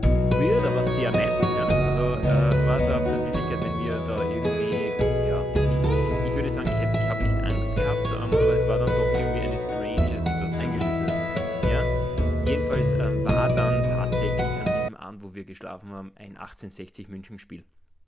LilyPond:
<<
  \new Staff \with { instrumentName = "Steel-string acoustic guitar" } { \time 3/4 \key e \major \tempo 4 = 109 r8 b'4 cis''8 dis''8 cis''8 | dis''4. b'4. | cis''8 cis''4 b'8 gis'8 b'8 | gis'4 gis'8 b'4. |
e''8 e''4 cis''8 b'8 cis''8 | b'4 b'8 fis''4 r8 | e''8 fis''4 e''8 e''8 cis''8 | b'4. b'4. |
dis''16. d''32 dis''4 b'8 fis''8 dis''8 | }
  \new Staff \with { instrumentName = "Steel-string acoustic guitar" } { \time 3/4 \key e \major << { r4 <fis b dis' fis'>4 <fis b dis' fis'>8 <dis' fis'>8 | r4 <fis b dis' fis'>4 <fis b dis' fis'>8 <dis' fis'>8 | r4 <e gis b e'>8 <b e'>8 <e gis b e'>8 <b e'>8 | r4 <e gis b e'>8 <b e'>8 <e gis b e'>4 |
r2. | r4 <fis b dis' fis'>8 <dis' fis'>8 <fis b dis' fis'>8 <dis' fis'>8 | r4 <e gis b e'>8 <b e'>8 <e gis b e'>8 <b e'>8 | r2. |
r2. | } \\ { b,2 r4 | fis,2 r4 | e,2 r4 | b,2 r4 |
a,4 gis,4 a,4 | b,2 r4 | e,2 r4 | b,4 gis,4 a,4 |
b,4 gis,4 fis,4 | } >> }
  \new Staff \with { instrumentName = "Upright bass" } { \clef bass \time 3/4 \key e \major b,,2. | fis,,4 cis,4 dis,4 | e,2. | b,,4 cis,4 b,,4 |
a,,4 gis,,4 a,,4 | b,,2. | e,2. | b,,4 dis,4 cis,4 |
b,,2. | }
>>